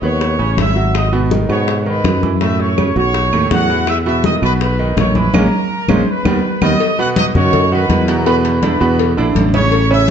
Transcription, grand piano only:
0.03 B3 B4
0.39 C#3 C#4
0.76 F#3 F#4
1.13 B2 B3
1.31 D#3 D#4
1.49 B2 B3
1.86 D#3 D#4
2.23 E3 E4
2.41 A2 A3
2.78 C#3 C#4
2.96 F#3 F#4
3.33 A2 A3
3.70 E3 E4
4.06 B2 B3
4.24 D#3 D#4
4.42 B2 B3
4.79 D#3 D#4
5.15 E3 E4
5.34 G#3 A#3 C#4
5.89 G#3 A#3 C#4
6.26 D#3 G3 B3
6.62 D#3 G3 B3
6.99 B2 B3 B4
7.35 D#3 D#4 F#4
7.72 D#3 D#4 F#4
8.08 B2 B3 B4
8.26 B2 B3 B4
8.63 D3 D4 E4
8.81 B2 B3 B4
9.17 D3 D4 E4
9.54 C#3 C#4 C#5
9.91 C#3 C#4 C#5

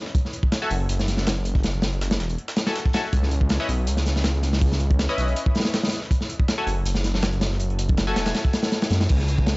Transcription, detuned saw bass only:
0.71 F#1
0.89 F#1
2.20 E1
3.13 C#2
3.69 B1
3.87 C#2
5.18 B1
6.67 F#1
6.85 F#1
8.16 E1
8.90 F#2
9.10 C#2

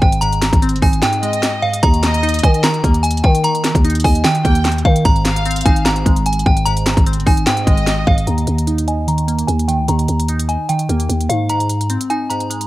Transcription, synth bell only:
0.02 G5
0.21 A#5
0.82 G#5
1.03 G5
1.62 F5
1.83 A#5
2.43 G#5
2.64 A#5
3.03 G#5
3.24 G5
3.44 A#5
4.04 G#5
4.24 G5
4.85 F5
5.05 A#5
5.65 G#5
5.85 A#5
6.26 G#5
6.46 G5
6.66 A#5
7.27 G#5
7.47 G5
8.07 F5
8.27 A#5
8.88 G#5
9.08 A#5
9.47 G#5
9.68 G5
9.89 A#5
10.49 G#5
10.69 G5
11.29 F5
11.50 A#5
12.10 G#5
12.30 A#5

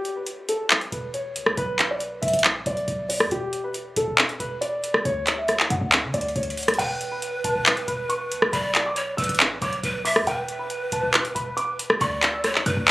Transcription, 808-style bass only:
0.92 E1
1.36 E2
1.57 B1
2.23 B1
2.33 A1
2.66 B1
2.88 B1
3.20 F#2
3.31 E1
3.96 E1
4.07 E1
4.40 E1
5.05 D2
5.70 F#2
5.81 D2
6.03 D3
6.14 D2
6.36 D2
6.79 E1
7.44 E1
7.55 E1
7.88 E1
8.31 E2
8.53 B1
9.18 B1
9.29 A1
9.62 B1
9.83 B1
10.16 F#2
10.27 E1
10.92 E1
11.03 E1
11.36 E1
12.01 D2
12.66 F#2
12.77 D2

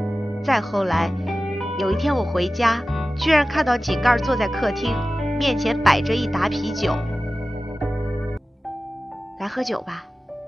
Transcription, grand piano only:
Already playing: G#3 D4 B4 F#5
3.21 B5
3.38 G#5
3.56 E5
3.88 G#3 D4 B4 F#5
7.81 G#3 D4 B4 F#5

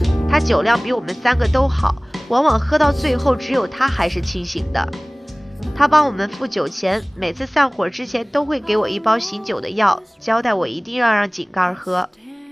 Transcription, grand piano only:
0.01 F3 A#3 D4
0.06 D#4 G4
2.80 F3 A#3 C4
2.85 C#4 G4
4.56 F3 A#3 C4 C#4 G4
5.59 G#3 A#3 C4
5.65 D#4 G4
8.38 G#3 B3 C#4
8.44 D#4 E4
8.52 F4
9.46 B5
9.81 G#5
10.38 G5
10.51 D#5
10.72 F4 C#5
10.85 D#4 B4
11.08 B3 G#4

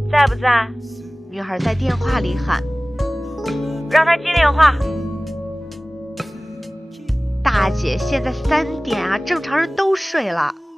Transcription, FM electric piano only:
Already playing: A#3 B3 F#4 G#4
2.01 A#4
2.08 D3 A3 C#4 D4 B4
2.99 E4 C#5
3.38 G#4
3.44 D3 A3 C#4 A4
4.34 D4 B4
4.80 E3 G#3 A3 E4 C#5
7.55 C#3 G#3 G#4 C5 D#5
8.00 F4 C#5
8.45 C#4 A#4
8.90 C4 G#4

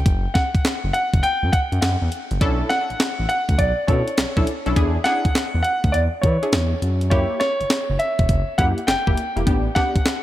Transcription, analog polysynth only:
2.41 C#4 D4 E4 A4
3.88 C#4 D4 E4 A4
4.37 C#4 D4 E4 A4
4.66 C#4 D4 E4 A4
4.76 D4 E4 G#4
5.05 D4 E4 G#4
6.42 D4 E4 G#4
7.11 A#3 E4 G4
8.58 A#3 E4 G4
9.07 A#3 E4 G4
9.36 A#3 E4 G4
9.46 B3 D4 G4
9.76 B3 D4 G4

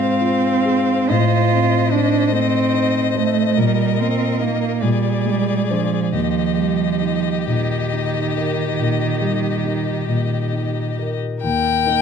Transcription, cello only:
Already playing: C4
1.10 F4
1.91 D4
2.32 C4
3.16 A3
3.57 G3
3.99 C4
4.41 A#3
4.83 G3
5.70 F3
6.15 F3
7.48 D#3

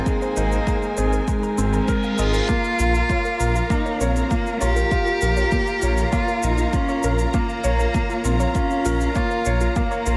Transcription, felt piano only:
Already playing: G#3 C4 D#4 G#4
0.07 G#3
0.37 D#4
0.67 G#3
0.97 G#4
1.28 G#3
1.58 C4
1.88 A#4
2.18 G#3
2.49 A#3
2.79 F4
3.10 F4
3.40 A#4
3.70 A#3
4.01 C#5
4.31 A#3
4.61 F4
4.91 F4
5.22 A#4
5.52 A#3
5.83 C#5
6.13 A#3
6.43 F4
6.74 F4
7.04 A#4
7.34 A#3
7.64 C#5
7.94 A#3
8.25 F4
8.55 F4
8.86 A#4
9.16 A#3
9.46 C#5
9.76 A#3
10.07 F4

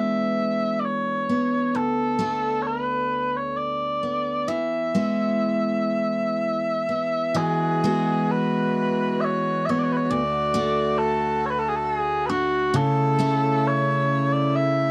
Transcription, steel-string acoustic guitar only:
Already playing: E3 G#3 B3 D4
1.29 B3
1.75 D2
2.19 A3 B3 D4
4.03 B3
4.48 E3
4.95 G#3 B3 E4
6.89 B3
7.35 E3
7.84 G#3 B3 F#4
9.69 B3
10.11 D2
10.54 A3 D4 F#4
12.29 D4
12.74 C#3
13.19 A3 C#4 E4

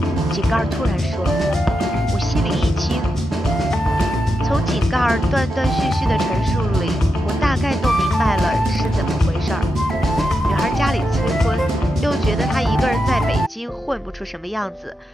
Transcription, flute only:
1.26 D5
1.54 F5
3.46 F5
3.73 A5
5.66 G5
5.93 A5
7.85 D6
8.13 A5
9.76 C6
9.90 E5
10.03 A5
10.19 C6
10.33 B5
10.41 C6
10.51 B5
10.59 A5
10.74 G5
10.88 F5
11.02 A4
11.17 C5
11.30 E5
11.43 F5
11.58 C5
12.40 G5
12.53 F5
12.67 A5
12.80 G5
12.94 B5
13.08 C6
13.23 E5
13.36 A5

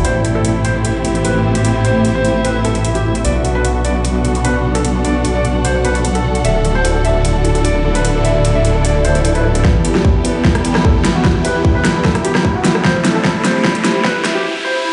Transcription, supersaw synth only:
Already playing: E4
0.05 A3 C4
3.25 B3 D4 F#4
6.45 D3 D4 E4
9.65 E2 E3 B3 G4
12.85 A2 C4 A4

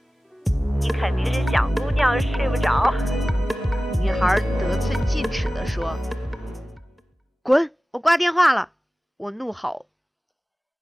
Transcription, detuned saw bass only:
0.46 C#2
1.11 B1
1.68 G#1
2.20 G#1
2.85 F#1
3.94 A1
4.58 F#1
5.16 E1
5.68 B1
6.32 A1
6.77 F#1
7.19 F#1

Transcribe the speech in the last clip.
你肯定是想姑娘睡不着。女孩得寸进尺地说：“滚！我挂电话了。”我怒吼。